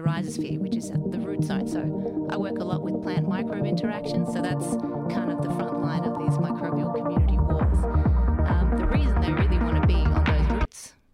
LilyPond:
<<
  \new Staff \with { instrumentName = "Supersaw synth" } { \time 4/4 \key ees \major \tempo 4 = 135 <g bes ees' bes'>1~ | <g bes ees' bes'>1 | <d' f' d''>1~ | <d' f' d''>1 |
<g ees' bes'>1~ | <g ees' bes'>1 | }
  \new Staff \with { instrumentName = "Synth arpeggio sound" } { \clef bass \time 4/4 \key ees \major ees16 g16 bes16 ees'16 ees16 g16 bes16 ees'16 ees16 g16 bes16 ees'16 ees16 g16 bes16 ees'16 | ees16 g16 bes16 ees'16 ees16 g16 bes16 ees'16 ees16 g16 bes16 ees'16 ees16 g16 bes16 ees'16 | d16 f16 bes16 d'16 d16 f16 bes16 d'16 d16 f16 bes16 d'16 d16 f16 bes16 d'16 | d16 f16 bes16 d'16 d16 f16 bes16 d'16 d16 f16 bes16 d'16 d16 f16 bes16 d'16 |
ees16 g16 bes16 ees'16 ees16 g16 bes16 ees'16 ees16 g16 bes16 ees'16 ees16 g16 bes16 ees'16 | ees16 g16 bes16 ees'16 ees16 g16 bes16 ees'16 ees16 g16 bes16 ees'16 ees16 g16 bes16 ees'16 | }
  \new Staff \with { instrumentName = "Analog synth bass" } { \clef bass \time 4/4 \key ees \major r1 | r1 | r1 | r1 |
r8 ees,16 ees,16 r16 ees,16 r16 ees,16 r8 ees,16 ees,16 r16 ees,16 r16 ees,,16 | r8 ees,16 ees,16 r16 ees,16 r16 ees,16 r8 ees,16 ees,16 r16 ees,16 r16 ees,,16 | }
  \new DrumStaff \with { instrumentName = "Drums" } \drummode { \time 4/4 hh16 hh16 hh16 hh16 hh16 hh16 hh16 hh16 hh8 hh16 hh16 hh16 hh16 hh16 hh16 | hh16 hh16 hh16 hh16 hh16 hh16 hh16 hh16 hh8 hh16 hh16 hh16 hh16 hh16 hh16 | hh16 hh16 hh16 hh16 hh16 hh16 hh16 hh16 hh8 hh16 hh16 hh16 hh16 hh16 hh16 | hh16 hh16 hh16 hh16 hh16 hh16 hh16 hh16 hh16 hh16 hh16 hh16 hh16 hh16 hh16 hh16 |
<hh bd>16 hh16 hh16 hh16 <hc hh bd>16 hh16 hh16 hh16 <hh bd>8 hh16 hh16 <hc hh bd>16 hh16 hh16 hh16 | <hh bd>16 hh16 hh16 hh16 <hc hh bd>16 hh16 hh16 hh16 <hh bd>8 hh16 hh16 <hc hh bd>16 hh16 hh16 hh16 | }
>>